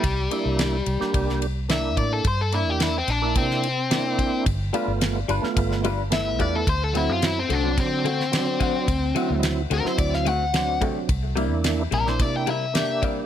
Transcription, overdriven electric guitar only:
\new Staff \with { instrumentName = "Overdriven electric guitar" } { \time 4/4 \key c \major \tempo 4 = 109 g2~ g8 r8 e''8 d''16 a'16 | c''16 a'16 e'16 g'16 e'16 c'16 d'8 c'2 | r2. e''8 d''16 a'16 | c''16 a'16 e'16 f'16 e'16 c'16 d'8 c'2~ |
c'4 r8 bes'16 c''16 d''16 f''16 fis''4 r8 | r4. bes'16 c''16 d''16 g''16 e''4 r8 | }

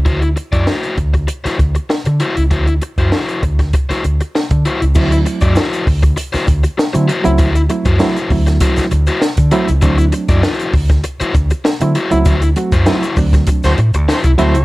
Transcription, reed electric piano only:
\new Staff \with { instrumentName = "Reed electric piano" } { \time 4/4 \key d \mixolydian \tempo 4 = 99 r1 | r1 | <fis a c' e'>4 r2 r16 <fis a c' e'>16 r16 <fis a c' e'>16~ | <fis a c' e'>16 r16 <fis a c' e'>16 r16 <fis a c' e'>16 r16 <fis a c' e'>4 r4 <fis a c' e'>16 r16 |
<fis a c' d'>4 r2 r16 <fis a c' e'>16 r16 <fis a c' e'>16~ | <fis a c' e'>16 r16 <fis a c' fis'>16 r16 <fis a c' e'>16 r16 <fis a c' d'>4 r4 <fis a c' e'>16 r16 | }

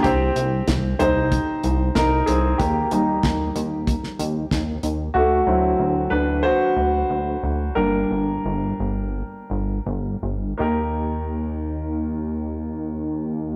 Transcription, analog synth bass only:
\new Staff \with { instrumentName = "Analog synth bass" } { \clef bass \time 4/4 \key ees \major \tempo 4 = 92 c,8 c,8 c,8 c,8. r16 c,8 c,8 c,8 | ees,8 ees,8 ees,8 ees,8. r16 ees,8 ees,8 ees,8 | d,8 d,8 d,8 d,8. r16 d,8 d,8 d,8 | g,,8 g,,8 g,,8 g,,8. r16 g,,8 g,,8 g,,8 |
ees,1 | }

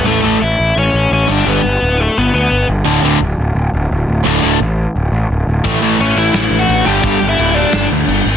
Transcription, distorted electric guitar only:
\new Staff \with { instrumentName = "Distorted electric guitar" } { \clef bass \time 4/4 \key a \mixolydian \tempo 4 = 172 <a, e a>8 <a, e a>8 r2 r8 <g, d g>8 | <g, d g>8 r2. r8 | <d, a, d>8 <d, a, d>8 r2. | <d, a, d>8 <d, a, d>8 r2. |
<a, e a>8 <a, e a>8 r2 r8 <g, d g>8 | <g, d g>8 r2. r8 | }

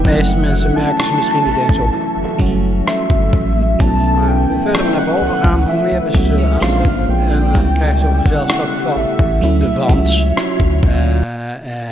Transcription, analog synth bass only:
\new Staff \with { instrumentName = "Analog synth bass" } { \clef bass \time 4/4 \key fis \phrygian \tempo 4 = 64 fis,,8. a,,16 r8 a,,16 a,,16 r16 fis,,16 fis,,8 r16 g,,16 a,,8 | b,,8. cis,16 r8 cis,16 cis,16 r16 cis,16 cis,8 ais,,16 gis,,16 ais,,8 | cis,8. a,,16 r8 a,,16 a,,16 d,16 cis,16 cis,8 r16 d,16 d,8 | }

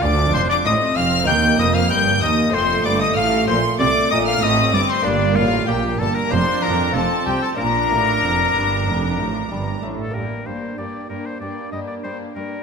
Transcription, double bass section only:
\new Staff \with { instrumentName = "Double bass section" } { \clef bass \time 4/4 \key bes \major \tempo 4 = 95 d,8 f,,8 a,,8 f,,8 ees,8 f,,8 g,,8 ees,8 | f,,8 g,,8 a,,8 bes,,8 c,8 bes,,8 a,,8 g,,8 | g,,8 a,,8 bes,,8 g,,8 f,,8 f,8 f,,8 c,8 | bes,,8 a,,8 f,,8 g,,8 f,,8 a,,8 g,,8 a,,8 |
\key g \minor r1 | }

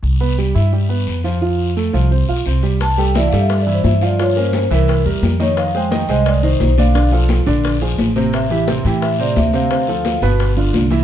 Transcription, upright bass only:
\new Staff \with { instrumentName = "Upright bass" } { \clef bass \time 4/4 \key c \major \tempo 4 = 174 c,4. g,4. f,4~ | f,4. c,4 b,,8 c,4~ | c,4. g,4. g,4~ | g,4. c,4 e,8 f,4~ |
f,4. c,4. b,,4~ | b,,4. bes,,4. a,,4~ | a,,4. a,4. d,4~ | d,4. g,,4. c,4 | }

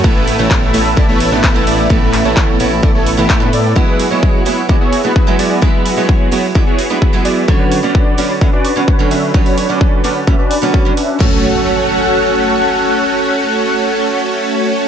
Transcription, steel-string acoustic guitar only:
\new Staff \with { instrumentName = "Steel-string acoustic guitar" } { \time 4/4 \key fis \minor \tempo 4 = 129 <a, e a b e'>8. <a, e a b e'>8. <a, e a b e'>8 <a, e a b e'>16 r8 <a, e a b d'>16 r16 <a, e a b e'>8. | <a, e a b e'>8. <a, e a b e'>8. <a, e a b e'>8 <a, e a b e'>16 r8 <a, e a b e'>8 <a, e a b d'>16 r8 | <fis gis b e'>8. <fis gis b e'>8. <fis gis b e'>8 <fis gis b e'>16 r8 <fis gis b d'>16 r16 <fis gis b e'>8. | <fis gis b e'>8. <fis gis b e'>8. <fis gis b e'>8 <fis gis b e'>16 r8 <fis gis b d'>16 r16 <fis gis b e'>8. |
<d fis b cis''>8. <d fis b cis'>8. <d fis b cis'>8 <d fis b cis'>16 r8 <d fis b cis'>16 r16 <d fis b cis'>8. | <d fis b cis''>8. <d fis b cis'>8. <d fis b cis'>8 <d fis b cis'>16 r8 <d fis b cis'>8 <d fis b cis'>16 r8 | <fis a cis' fis'>1~ | <fis a cis' fis'>1 | }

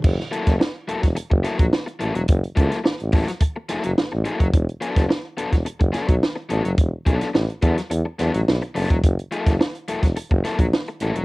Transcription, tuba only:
\new Staff \with { instrumentName = "Tuba" } { \clef bass \time 4/4 \key e \lydian \tempo 4 = 107 fis,,16 r8 fis,,16 r8 e,,16 e,,16 r16 fis,,16 r16 ais,,16 r8 a,,16 e,,16 | fis,,16 r16 cis,16 r16 a,,16 a,,8 r8. fis,,16 fis,,16 a,,16 a,,16 r16 fis,,16 | e,,16 r8 fis,,16 r8 e,,16 e,,16 r16 fis,,16 r16 b,,16 r8 a,,16 fis,,16 | e,,16 r16 b,,16 r16 a,,16 r16 e,16 r16 e,16 r16 e,16 a,,16 b,,16 r16 fis,,16 e,,16 |
fis,,16 r8 fis,,16 r8 e,,16 e,,16 r16 fis,,16 r16 ais,,16 r8 a,,16 e,,16 | }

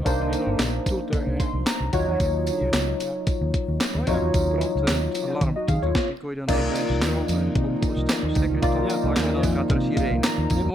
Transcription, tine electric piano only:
\new Staff \with { instrumentName = "Tine electric piano" } { \time 4/4 \key c \minor \tempo 4 = 112 << { r2 r8 c'''8 bes''8 ges''8 | r1 | r2 r16 <ges' ees''>16 <aes' f''>16 <f' des''>8 r8. | r1 |
r2 r8 f''8 bes''4 | } \\ { <bes d' ees' c''>2.~ <bes d' ees' c''>8 <ges ees' f' des''>8~ | <ges ees' f' des''>2.~ <ges ees' f' des''>8 <ges ees' f' des''>8~ | <ges ees' f' des''>2. r4 | <bes ees' f' d''>1 |
<bes ees' f' d''>1 | } >> }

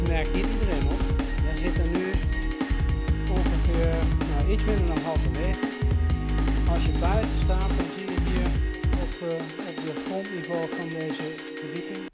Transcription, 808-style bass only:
\new Staff \with { instrumentName = "808-style bass" } { \clef bass \time 4/4 \key ees \minor \tempo 4 = 159 ees,,4. ees,,4 ees,,4.~ | ees,,8 r4 ees,,4 r8 ees,,8 aes,,16 r16 | aes,,4. aes,,4 aes,,4.~ | aes,,8 r4 aes,,4 r4 ees,8 |
aes,,4. aes,,4 aes,,4.~ | aes,,8 r4 aes,,4 r4 ges,,16 ees,,16 | r1 | r1 | }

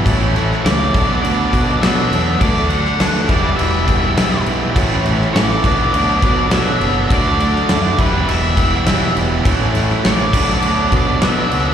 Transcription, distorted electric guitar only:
\new Staff \with { instrumentName = "Distorted electric guitar" } { \time 4/4 \key b \minor \tempo 4 = 102 <a, e a cis' e'>4. <b, fis b d' fis'>4. <b, fis b d' fis'>4 | <d a d' fis'>4. <e, b, e g b e'>4. <e, b, e g b e'>4 | <a, e a cis' e'>4. <b, fis b d' fis'>4. <b, fis b d' fis'>4 | <d a d' fis'>4. <e, b, e g b e'>4. <e, b, e g b e'>4 |
<a, e a cis' e'>4. <b, fis b d' fis'>4. <b, fis b d' fis'>4 | }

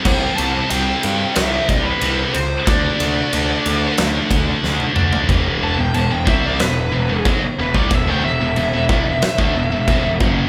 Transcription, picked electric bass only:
\new Staff \with { instrumentName = "Picked electric bass" } { \clef bass \time 4/4 \key e \minor \tempo 4 = 92 c,8 c,8 c,8 g,8 c,8 c,8 c,8 cis,8 | d,8 d,8 d,8 d,8 d,8 d,8 d,8 d,8 | e,,8. e,,16 e,,16 e,,16 c,8 e,,8 e,,16 e,,16 b,,16 r16 e,,16 c,16 | e,,16 d,16 e,,16 e,,16 e,,16 e,,16 c,16 e,,16 r16 d,16 e,,16 e,,16 e,,16 e,,16 fis,,8 | }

